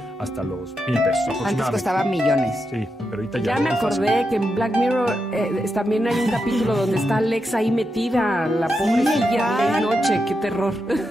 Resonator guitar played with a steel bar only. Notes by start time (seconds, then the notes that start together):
0.77 D5
0.96 E5
1.13 F5
1.30 A5
1.99 F5
2.19 E5
2.38 F#5
3.56 C5
3.70 F5
4.07 G5
4.42 A5
4.74 G5
4.91 A5
5.07 A5
6.11 B5
6.28 B5
6.96 A5
8.70 A5
8.87 F5
9.06 A5
9.21 F5
9.39 A5
9.59 F5
9.74 A5
9.91 F5
10.04 G5